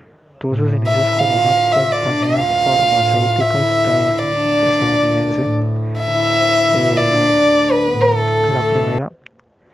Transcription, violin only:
0, 0, Header, 1, 2, 480
1, 0, Start_track
1, 0, Tempo, 500000
1, 8626, End_track
2, 0, Start_track
2, 0, Title_t, "Violin"
2, 0, Program_c, 0, 40
2, 838, Note_on_c, 0, 76, 76
2, 1140, Note_on_c, 0, 77, 77
2, 1155, Note_off_c, 0, 76, 0
2, 1654, Note_on_c, 0, 76, 66
2, 1668, Note_off_c, 0, 77, 0
2, 1839, Note_on_c, 0, 74, 64
2, 1853, Note_off_c, 0, 76, 0
2, 2137, Note_on_c, 0, 77, 77
2, 2152, Note_off_c, 0, 74, 0
2, 3269, Note_on_c, 0, 76, 75
2, 3283, Note_off_c, 0, 77, 0
2, 4018, Note_on_c, 0, 74, 71
2, 4032, Note_off_c, 0, 76, 0
2, 5272, Note_off_c, 0, 74, 0
2, 5745, Note_on_c, 0, 76, 83
2, 6688, Note_on_c, 0, 74, 78
2, 6703, Note_off_c, 0, 76, 0
2, 7406, Note_on_c, 0, 71, 66
2, 7421, Note_off_c, 0, 74, 0
2, 7690, Note_on_c, 0, 70, 61
2, 7705, Note_off_c, 0, 71, 0
2, 7834, Note_off_c, 0, 70, 0
2, 7834, Note_on_c, 0, 69, 61
2, 8626, Note_off_c, 0, 69, 0
2, 8626, End_track
0, 0, End_of_file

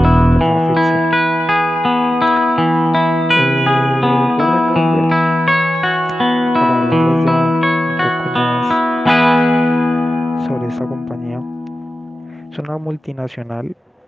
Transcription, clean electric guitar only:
0, 0, Header, 1, 2, 480
1, 0, Start_track
1, 0, Key_signature, 4, "major"
1, 0, Tempo, 721154
1, 275, Time_signature, 6, 3, 24, 8
1, 8809, End_track
2, 0, Start_track
2, 0, Title_t, "Clean electric guitar"
2, 0, Program_c, 0, 27
2, 0, Note_on_c, 0, 59, 38
2, 0, Note_on_c, 0, 66, 39
2, 0, Note_on_c, 0, 73, 44
2, 31, Note_on_c, 0, 64, 37
2, 272, Note_on_c, 0, 52, 42
2, 273, Note_off_c, 0, 64, 0
2, 273, Note_off_c, 0, 73, 0
2, 276, Note_off_c, 0, 66, 0
2, 510, Note_on_c, 0, 64, 44
2, 750, Note_on_c, 0, 71, 45
2, 991, Note_on_c, 0, 68, 39
2, 1228, Note_off_c, 0, 59, 0
2, 1231, Note_on_c, 0, 59, 39
2, 1467, Note_off_c, 0, 64, 0
2, 1475, Note_on_c, 0, 64, 42
2, 1476, Note_off_c, 0, 52, 0
2, 1717, Note_on_c, 0, 52, 43
2, 1953, Note_off_c, 0, 64, 0
2, 1961, Note_on_c, 0, 64, 40
2, 2195, Note_off_c, 0, 68, 0
2, 2197, Note_off_c, 0, 71, 0
2, 2199, Note_on_c, 0, 71, 45
2, 2439, Note_on_c, 0, 68, 39
2, 2679, Note_off_c, 0, 59, 0
2, 2682, Note_on_c, 0, 59, 40
2, 2918, Note_off_c, 0, 52, 0
2, 2919, Note_off_c, 0, 64, 0
2, 2927, Note_on_c, 0, 64, 40
2, 3159, Note_off_c, 0, 68, 0
2, 3163, Note_off_c, 0, 64, 0
2, 3167, Note_on_c, 0, 52, 43
2, 3404, Note_on_c, 0, 64, 37
2, 3643, Note_off_c, 0, 71, 0
2, 3645, Note_on_c, 0, 73, 45
2, 3665, Note_off_c, 0, 59, 0
2, 3883, Note_on_c, 0, 66, 40
2, 4128, Note_on_c, 0, 59, 37
2, 4355, Note_off_c, 0, 64, 0
2, 4362, Note_off_c, 0, 52, 0
2, 4363, Note_on_c, 0, 64, 38
2, 4605, Note_on_c, 0, 52, 38
2, 4835, Note_off_c, 0, 64, 0
2, 4841, Note_off_c, 0, 73, 0
2, 4843, Note_on_c, 0, 64, 37
2, 5079, Note_off_c, 0, 66, 0
2, 5079, Note_on_c, 0, 73, 38
2, 5320, Note_on_c, 0, 66, 35
2, 5321, Note_off_c, 0, 59, 0
2, 5561, Note_on_c, 0, 59, 36
2, 5786, Note_off_c, 0, 64, 0
2, 5794, Note_on_c, 0, 64, 35
2, 5800, Note_off_c, 0, 52, 0
2, 6028, Note_off_c, 0, 59, 0
2, 6028, Note_on_c, 0, 52, 45
2, 6034, Note_off_c, 0, 64, 0
2, 6036, Note_off_c, 0, 73, 0
2, 6036, Note_on_c, 0, 59, 46
2, 6037, Note_off_c, 0, 66, 0
2, 6042, Note_on_c, 0, 64, 50
2, 6048, Note_on_c, 0, 68, 46
2, 6055, Note_on_c, 0, 71, 52
2, 8358, Note_off_c, 0, 52, 0
2, 8365, Note_off_c, 0, 59, 0
2, 8371, Note_off_c, 0, 64, 0
2, 8378, Note_off_c, 0, 68, 0
2, 8384, Note_off_c, 0, 71, 0
2, 8809, End_track
0, 0, End_of_file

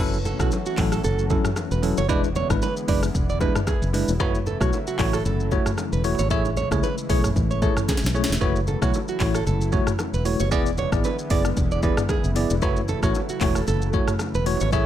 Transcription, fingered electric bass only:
0, 0, Header, 1, 2, 480
1, 0, Start_track
1, 0, Key_signature, 3, "minor"
1, 0, Tempo, 526316
1, 1910, Time_signature, 4, 2, 24, 8
1, 13546, End_track
2, 0, Start_track
2, 0, Title_t, "Fingered electric bass"
2, 0, Program_c, 0, 33
2, 0, Note_on_c, 0, 30, 112
2, 286, Note_off_c, 0, 30, 0
2, 359, Note_on_c, 0, 35, 94
2, 446, Note_off_c, 0, 35, 0
2, 710, Note_on_c, 0, 33, 96
2, 901, Note_off_c, 0, 33, 0
2, 950, Note_on_c, 0, 30, 110
2, 1246, Note_off_c, 0, 30, 0
2, 1561, Note_on_c, 0, 28, 93
2, 1752, Note_off_c, 0, 28, 0
2, 1802, Note_on_c, 0, 30, 84
2, 1910, Note_off_c, 0, 30, 0
2, 1910, Note_on_c, 0, 28, 109
2, 2206, Note_off_c, 0, 28, 0
2, 2280, Note_on_c, 0, 32, 101
2, 2367, Note_off_c, 0, 32, 0
2, 2631, Note_on_c, 0, 30, 90
2, 2821, Note_off_c, 0, 30, 0
2, 2872, Note_on_c, 0, 28, 105
2, 3167, Note_off_c, 0, 28, 0
2, 3483, Note_on_c, 0, 30, 95
2, 3674, Note_off_c, 0, 30, 0
2, 3722, Note_on_c, 0, 28, 94
2, 3831, Note_off_c, 0, 28, 0
2, 3831, Note_on_c, 0, 30, 122
2, 4127, Note_off_c, 0, 30, 0
2, 4202, Note_on_c, 0, 35, 98
2, 4288, Note_off_c, 0, 35, 0
2, 4552, Note_on_c, 0, 33, 98
2, 4742, Note_off_c, 0, 33, 0
2, 4791, Note_on_c, 0, 30, 110
2, 5086, Note_off_c, 0, 30, 0
2, 5403, Note_on_c, 0, 28, 94
2, 5593, Note_off_c, 0, 28, 0
2, 5643, Note_on_c, 0, 32, 93
2, 5728, Note_off_c, 0, 32, 0
2, 5750, Note_on_c, 0, 33, 107
2, 6046, Note_off_c, 0, 33, 0
2, 6122, Note_on_c, 0, 37, 97
2, 6208, Note_off_c, 0, 37, 0
2, 6472, Note_on_c, 0, 35, 89
2, 6662, Note_off_c, 0, 35, 0
2, 6714, Note_on_c, 0, 33, 108
2, 7008, Note_off_c, 0, 33, 0
2, 7323, Note_on_c, 0, 35, 100
2, 7514, Note_off_c, 0, 35, 0
2, 7564, Note_on_c, 0, 28, 92
2, 7649, Note_off_c, 0, 28, 0
2, 7672, Note_on_c, 0, 30, 109
2, 7967, Note_off_c, 0, 30, 0
2, 8043, Note_on_c, 0, 35, 99
2, 8128, Note_off_c, 0, 35, 0
2, 8392, Note_on_c, 0, 33, 93
2, 8582, Note_off_c, 0, 33, 0
2, 8633, Note_on_c, 0, 30, 102
2, 8928, Note_off_c, 0, 30, 0
2, 9243, Note_on_c, 0, 28, 90
2, 9434, Note_off_c, 0, 28, 0
2, 9484, Note_on_c, 0, 30, 88
2, 9591, Note_off_c, 0, 30, 0
2, 9591, Note_on_c, 0, 28, 109
2, 9886, Note_off_c, 0, 28, 0
2, 9961, Note_on_c, 0, 32, 99
2, 10047, Note_off_c, 0, 32, 0
2, 10310, Note_on_c, 0, 30, 96
2, 10501, Note_off_c, 0, 30, 0
2, 10552, Note_on_c, 0, 28, 107
2, 10847, Note_off_c, 0, 28, 0
2, 11163, Note_on_c, 0, 30, 93
2, 11353, Note_off_c, 0, 30, 0
2, 11402, Note_on_c, 0, 28, 95
2, 11510, Note_off_c, 0, 28, 0
2, 11510, Note_on_c, 0, 30, 108
2, 11806, Note_off_c, 0, 30, 0
2, 11881, Note_on_c, 0, 33, 87
2, 11967, Note_off_c, 0, 33, 0
2, 12231, Note_on_c, 0, 28, 92
2, 12421, Note_off_c, 0, 28, 0
2, 12472, Note_on_c, 0, 30, 113
2, 12767, Note_off_c, 0, 30, 0
2, 13083, Note_on_c, 0, 28, 93
2, 13273, Note_off_c, 0, 28, 0
2, 13322, Note_on_c, 0, 32, 87
2, 13408, Note_off_c, 0, 32, 0
2, 13430, Note_on_c, 0, 33, 109
2, 13546, Note_off_c, 0, 33, 0
2, 13546, End_track
0, 0, End_of_file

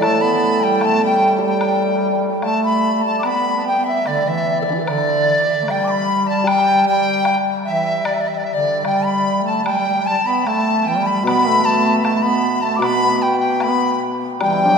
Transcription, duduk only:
0, 0, Header, 1, 2, 480
1, 0, Start_track
1, 0, Tempo, 806452
1, 18, Time_signature, 2, 2, 24, 8
1, 3379, Tempo, 788436
1, 4819, Tempo, 804290
1, 6739, Tempo, 785340
1, 8179, Tempo, 815217
1, 8863, End_track
2, 0, Start_track
2, 0, Title_t, "Duduk"
2, 0, Program_c, 0, 69
2, 18, Note_on_c, 0, 57, 83
2, 118, Note_off_c, 0, 57, 0
2, 122, Note_on_c, 0, 59, 72
2, 347, Note_off_c, 0, 59, 0
2, 362, Note_on_c, 0, 55, 71
2, 477, Note_off_c, 0, 55, 0
2, 494, Note_on_c, 0, 57, 82
2, 603, Note_off_c, 0, 57, 0
2, 608, Note_on_c, 0, 55, 72
2, 830, Note_off_c, 0, 55, 0
2, 852, Note_on_c, 0, 55, 69
2, 1423, Note_off_c, 0, 55, 0
2, 1451, Note_on_c, 0, 57, 80
2, 1788, Note_off_c, 0, 57, 0
2, 1811, Note_on_c, 0, 57, 58
2, 1924, Note_off_c, 0, 57, 0
2, 1931, Note_on_c, 0, 59, 82
2, 1969, Note_off_c, 0, 59, 0
2, 1973, Note_on_c, 0, 59, 53
2, 2013, Note_off_c, 0, 59, 0
2, 2017, Note_on_c, 0, 59, 65
2, 2061, Note_off_c, 0, 59, 0
2, 2072, Note_on_c, 0, 59, 46
2, 2112, Note_off_c, 0, 59, 0
2, 2119, Note_on_c, 0, 59, 58
2, 2158, Note_off_c, 0, 59, 0
2, 2166, Note_on_c, 0, 59, 48
2, 2204, Note_off_c, 0, 59, 0
2, 2212, Note_on_c, 0, 59, 54
2, 2249, Note_off_c, 0, 59, 0
2, 2254, Note_on_c, 0, 59, 48
2, 2289, Note_off_c, 0, 59, 0
2, 2293, Note_on_c, 0, 59, 56
2, 2331, Note_off_c, 0, 59, 0
2, 2334, Note_on_c, 0, 59, 51
2, 2377, Note_off_c, 0, 59, 0
2, 2407, Note_on_c, 0, 50, 68
2, 2524, Note_off_c, 0, 50, 0
2, 2534, Note_on_c, 0, 52, 76
2, 2760, Note_off_c, 0, 52, 0
2, 2787, Note_on_c, 0, 52, 73
2, 2896, Note_off_c, 0, 52, 0
2, 2906, Note_on_c, 0, 50, 85
2, 3244, Note_off_c, 0, 50, 0
2, 3345, Note_on_c, 0, 57, 51
2, 3387, Note_on_c, 0, 55, 89
2, 3396, Note_off_c, 0, 57, 0
2, 3861, Note_off_c, 0, 55, 0
2, 3866, Note_on_c, 0, 55, 80
2, 4082, Note_off_c, 0, 55, 0
2, 4104, Note_on_c, 0, 55, 84
2, 4398, Note_off_c, 0, 55, 0
2, 4585, Note_on_c, 0, 52, 61
2, 4807, Note_off_c, 0, 52, 0
2, 5106, Note_on_c, 0, 50, 60
2, 5284, Note_off_c, 0, 50, 0
2, 5298, Note_on_c, 0, 55, 79
2, 5634, Note_off_c, 0, 55, 0
2, 5646, Note_on_c, 0, 57, 60
2, 5764, Note_off_c, 0, 57, 0
2, 5772, Note_on_c, 0, 55, 66
2, 5814, Note_off_c, 0, 55, 0
2, 5817, Note_on_c, 0, 55, 59
2, 5855, Note_off_c, 0, 55, 0
2, 5859, Note_on_c, 0, 55, 60
2, 5905, Note_off_c, 0, 55, 0
2, 5912, Note_on_c, 0, 55, 59
2, 5950, Note_off_c, 0, 55, 0
2, 5954, Note_on_c, 0, 55, 60
2, 5995, Note_off_c, 0, 55, 0
2, 5999, Note_on_c, 0, 55, 57
2, 6037, Note_off_c, 0, 55, 0
2, 6040, Note_on_c, 0, 55, 59
2, 6085, Note_off_c, 0, 55, 0
2, 6136, Note_on_c, 0, 59, 80
2, 6251, Note_off_c, 0, 59, 0
2, 6263, Note_on_c, 0, 57, 81
2, 6485, Note_off_c, 0, 57, 0
2, 6508, Note_on_c, 0, 55, 76
2, 6725, Note_off_c, 0, 55, 0
2, 6734, Note_on_c, 0, 59, 91
2, 6881, Note_off_c, 0, 59, 0
2, 6881, Note_on_c, 0, 57, 91
2, 6959, Note_off_c, 0, 57, 0
2, 6968, Note_on_c, 0, 57, 81
2, 7195, Note_off_c, 0, 57, 0
2, 7206, Note_on_c, 0, 57, 81
2, 7321, Note_off_c, 0, 57, 0
2, 7331, Note_on_c, 0, 59, 82
2, 7555, Note_off_c, 0, 59, 0
2, 7574, Note_on_c, 0, 57, 68
2, 7685, Note_off_c, 0, 57, 0
2, 7690, Note_on_c, 0, 59, 90
2, 7728, Note_off_c, 0, 59, 0
2, 7731, Note_on_c, 0, 59, 61
2, 7771, Note_off_c, 0, 59, 0
2, 7774, Note_on_c, 0, 59, 76
2, 7815, Note_off_c, 0, 59, 0
2, 7819, Note_on_c, 0, 59, 62
2, 7855, Note_off_c, 0, 59, 0
2, 7858, Note_on_c, 0, 59, 73
2, 7900, Note_off_c, 0, 59, 0
2, 7904, Note_on_c, 0, 59, 62
2, 7952, Note_off_c, 0, 59, 0
2, 8167, Note_on_c, 0, 59, 77
2, 8393, Note_off_c, 0, 59, 0
2, 8646, Note_on_c, 0, 52, 99
2, 8863, Note_off_c, 0, 52, 0
2, 8863, End_track
0, 0, End_of_file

